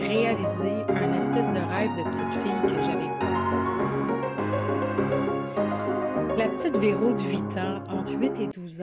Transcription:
honky-tonk piano
Already playing: C#2 C#3 D#5
0.00 G#3 C#4 F4
0.15 C#5
0.30 G#1 G#2
0.43 D#5
0.59 G#3 C#4 F4
0.88 C#2 C#3 F5
1.02 F#5
1.17 B3 C#4 F4
1.33 G#5
1.48 G#1 G#2
1.77 B3 C#4 F4 A#5
2.05 F#1 F#2
2.19 G#5
2.35 A#3 C#4 F#4
2.48 F#5
2.63 C#2 C#3
2.77 G#5
2.93 A#3 C#4 F#4
3.21 F#1 F#2 A#5
3.35 C6
3.51 A#3 C#4 F#4
3.65 C#6
3.79 C#2 C#3
4.08 A#3 C#4 F#4 A#4
4.23 C5
4.38 G#1 G#2
4.53 C#5
4.68 G#3 C#4 F4
4.82 C5
4.97 C#2 C#3
5.12 C#5
5.27 G#3 C#4 F4
5.57 G#1 G#2 D#5
5.71 F5
5.87 G#3 C4 F#4
6.02 D#5
6.16 D#2 D#3
6.29 C#5
6.44 G#3 C4 F#4
6.60 C5
6.74 C#2 C#3 C#5
7.04 G#3 C#4 F4
7.33 G#1 G#2
7.63 G#3 C#4 F4
7.93 C#2 C#3
8.22 G#3 C#4 F4

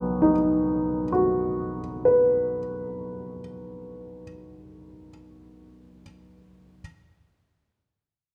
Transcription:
grand piano
Already playing: B1 F#2 B2 D#3 F#3 B3 D#6
0.22 D#4
1.12 F#4
2.05 B4

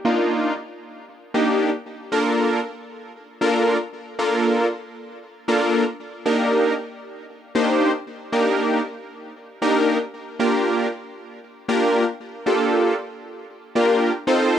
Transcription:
analog polysynth
0.05 A#3 D4 D#4 F4
1.34 A#3 D4 D#4 G4
2.12 A#3 D4 F4 A4 A#4
3.41 A#3 D4 F4 A4 A#4
4.19 A#3 D4 F4 A4 A#4
5.48 A#3 D4 F4 A4 A#4
6.26 A#3 D4 D#4 G4 A#4
7.55 A#3 D4 D#4 G4 C5
8.32 A#3 D4 D#4 G4 A#4
9.62 A#3 D4 D#4 G4 A#4
10.39 A#3 D4 F4 G4 A#4
11.68 A#3 D4 F4 G4 A#4
12.46 A#3 D4 F4 G4 A4
13.75 A#3 D4 F4 G4 A#4
14.27 C4 D#4 F4 A4 C5

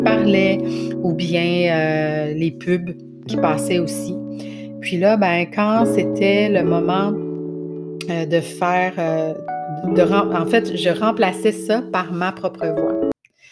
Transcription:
tine electric piano
Already playing: C#3 A3 F#4
0.02 B3 E4
0.10 C#5
3.26 B2 A3
3.34 D4 C#5
5.76 B2 A3 C#4
5.80 G#4 C#5
5.85 D#4
6.55 E3 D4
6.63 F#4 A4
9.08 D5
9.48 F#5
9.84 F#3 E4
9.91 G#4
9.95 A4
12.61 G#4 E5
12.77 E4 C#5
13.02 C#4 A4

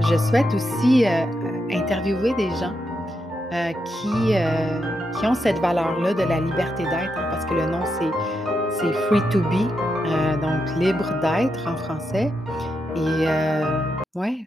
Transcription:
grand piano
Already playing: A2 A5
0.04 C4 D#4 D6
0.39 F3 C4 D#4 C6
0.71 A#2 A#5
1.06 A#3 D4 A#5
1.42 F3 A#3 D4
1.74 D#2 D#5
2.13 C4 G4
2.30 C6
2.48 E2 G3 C#4 A#4 A#5
2.87 F2 A#5
3.30 C4 C5 A5
3.74 F3 C4 A#4 C5 A#5
3.93 C6
4.07 D#6
4.12 A#1 D5 D6
4.45 F3 D4 A#4 F5 F6
4.83 F3 D4 A#4 G5 G6
5.00 F5 F6
5.15 D2 D5 D6
5.50 F3 A#3 A#4 A#5
5.84 F3 A#3 A#4 C5 C6
6.02 D5 D6
6.17 C2 D#5 D#6
6.51 G3 C4 G4 G5 G6
6.84 G3 C4 G4 A5 A6
7.01 G5 G6
7.16 D#2 D#5 D#6
7.48 G3 C4 G4 C5 C6
7.81 G3 C4 G4 A4 A5
7.97 A#4 A#5
8.12 G#2 C5 C6
8.46 G#3 C4 G4 D#5 D#6
8.79 G#3 C4 G4 F5 F6
8.95 D#5 D#6
9.12 A#1 D5 D6
9.43 F3 G#3 F4 A#4 A#5
9.78 F3 G#3 F4 C5 C6
9.95 D5 D6
10.12 C2 D#5 D#6
10.47 C3 G3 D#4 G5 G6
10.85 C3 G3 D#4 F5 F6
11.06 D#5 D#6
11.24 A#2 A#3 F4 D#5 D#6
11.65 F2 D5 D6
12.10 A#1
12.46 D#2 A#4 A#5
12.88 G3 A#3 D#4
13.06 G5 G6
13.26 G3 A#3 D#4 F5 F6
13.62 C2 D#5 D#6
13.98 D#3 G#3 D#4 C5 C6

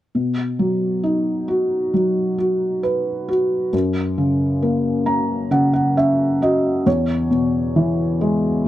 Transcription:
felt piano
0.15 B2
0.59 F#3
1.03 D#4
1.48 F#4
1.94 F#3
2.38 F#4
2.83 B4
3.28 F#4
3.73 F#2
4.18 C#3
4.62 A#3
5.06 C#4 A#5
5.51 C#3 F#5
5.73 F#5
5.97 C#4 E5
6.42 F#4 D#5
6.86 E2 C#5
7.31 B2
7.76 E3
8.21 G#3

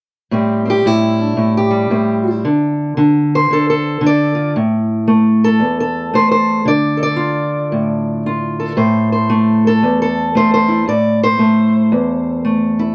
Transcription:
steel-string acoustic guitar
0.31 A2 G3 C4 G4
0.65 C4
0.70 G4
0.86 A2 E4
1.21 D4
1.37 A2
1.57 G4
1.71 G3
1.90 A2 C4
2.45 D3
2.97 D3
3.35 C5
3.51 D3 A4
3.70 A4
4.01 D3
4.06 D5
4.35 F4
4.56 A2
5.08 A3
5.44 A4
5.60 E2
5.80 A4
6.14 A3 C5
6.31 C5
6.65 D3 D5
6.97 A4
7.03 D5
7.16 F4
7.72 A2
8.26 F4
8.60 A4
8.77 A2 C5
9.12 C5
9.30 A3
9.67 A4
9.83 E2
10.02 A4
10.35 A3 C5
10.54 C5
10.68 E4
10.88 A2 D5
11.23 C5
11.39 A3
11.92 E2
12.45 A3
12.79 E4

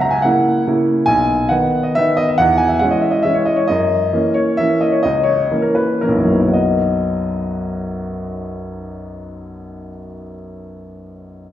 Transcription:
upright piano
Already playing: C#2 F#5
0.01 A#5
0.11 G#5
0.22 C#3 A#3 E4 F#5
0.67 C#3 A#3 E4
1.06 B1 G#5
1.49 D#3 B3 D#4 F#5
1.83 D#5
1.95 D#3 B3 D#4 E5
2.17 D#5
2.28 E5
2.38 E2 F#5
2.58 G#5
2.68 E5
2.79 E3 G#3 C#4 F#5
2.91 D#5
3.01 E5
3.11 D#5
3.23 E3 G#3 C#4 E5
3.34 C#5
3.45 D#5
3.56 C#5
3.68 F#2 D#5
4.13 E3 A#3 C#4
4.34 C#5
4.57 E3 A#3 C#4 E5
4.81 D#5
4.92 C#5
5.03 C#2 D#5
5.23 C#5
5.51 E3 A#3 C#4
5.62 A#4
5.75 B4
6.01 E3 A#3 C#4 A#4
6.09 B1
6.16 F#2
6.24 F#3
6.32 B3
6.40 D#4
6.48 F#4
6.53 D#5

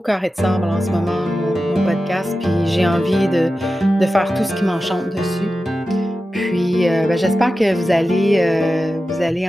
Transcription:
nylon-string guitar
0.38 G2 G3 A#3 F4 A4
0.72 A#3 F4 A4
0.87 G2
1.07 D3
1.25 A#3 F4 A4
1.55 D3
1.75 D3 G3 A#3 F4 A4
2.24 A#3 F4 A4
2.43 G2 D3
2.78 A#3 F4 A4
2.92 D3
3.12 C3 C4 D#4 A#4 D5
3.61 C3 D#4 A#4 D5
3.81 G3
4.15 D#4 A#4 D5
4.29 C3
4.49 F3 F#4 A4 D#5
4.83 F#4 A4 D#5
5.17 C3 F3 F#4 A4 D#5
5.66 C3
5.86 G3 A#3 F4 A4
6.35 A#3 F4 A4
6.55 D3
6.73 A#3 F4 A4
7.03 A#3 F4 A4
7.23 G3 A#3 F4 A4
7.71 A#3 F4 A4
7.91 D3
8.08 A#3 F4 A4
8.60 C4 D#4 A#4 D5
9.08 D#4 A#4 D5

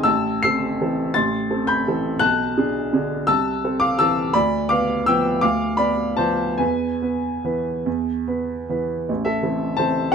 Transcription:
upright piano
0.03 A1 A5 E6
0.43 C4 A4 E6 C7
0.81 E3 C4 A4
1.14 A1 C6 A6
1.51 C4 A4
1.67 B5 G6
1.88 E3 C4 A4
2.19 B1 A5 F#6
2.58 D4 G#4
2.93 D3 D4 G#4
3.27 C2 A5 E6
3.64 C4 A4
3.80 F5 D6
3.99 E3 C4 A4 A5 E6
4.33 D2 D5 B5
4.69 B3 B4 F5 D6
5.06 F3 B3 B4 G5 E6
5.41 D2 F5 D6
5.77 B3 B4 D5 B5
6.17 F3 B3 B4 C5 A5
6.58 E2 B4 G#5
7.02 B3 B4
7.44 E3 B3 B4
7.86 E2
8.28 B3 B4
8.69 E3 B3 B4
9.09 A1
9.25 A4 E5
9.43 E3 C4 A4
9.77 E3 C4 A4 C5 A5

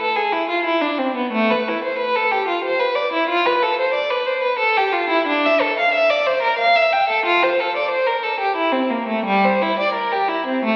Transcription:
violin
0.00 A4
0.16 G#4
0.32 E4
0.49 F4
0.64 E4
0.82 D4
0.98 C4
1.15 B3
1.32 A3
1.51 B4
1.68 E4
1.84 C5
1.98 B4
2.15 A4
2.32 G4
2.48 F4
2.64 C5
2.80 B4
2.95 D5
3.13 E4
3.29 F4
3.46 B4
3.62 A4
3.79 C5
3.94 D5
4.10 B4
4.26 C5
4.43 B4
4.59 A4
4.77 G4
4.93 F4
5.10 E4
5.27 D4
5.46 E5
5.61 A4
5.79 F5
5.94 E5
6.10 D5
6.27 C5
6.42 A#4
6.58 F5
6.76 E5
6.93 G5
7.09 A4
7.25 F4
7.43 C5
7.60 A4
7.77 D5
7.90 C5
8.07 A#4
8.23 A4
8.40 G4
8.56 E4
8.72 C4
8.90 A#3
9.08 A3
9.25 G3
9.44 C5
9.62 E4
9.79 D5
9.93 A#4
10.12 G4
10.28 E4
10.46 C4
10.64 A3

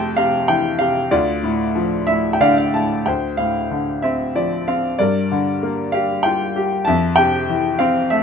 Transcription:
grand piano
Already playing: F2 C3 A3 G5 A5 C6
0.17 C3 F5
0.48 E3 G5
0.79 C3 F5
1.11 D2 F4 D5
1.43 A2
1.75 F3
2.07 A2 E5
2.33 G5
2.41 D3 D5 F5
2.58 F5
2.74 A2 A5
3.06 D2 C5 G5
3.37 A2 F5
3.71 D3
4.02 C4 E5
4.35 F3 D5
4.68 C4 F5
4.99 G2 A#4 D5
5.32 D3
5.63 A#3
5.92 G4 F5
6.23 F4 G5
6.56 G4
6.85 F2 E5 A5
7.16 C3 G5
7.49 E3
7.79 C4 F5
8.10 A3 E5

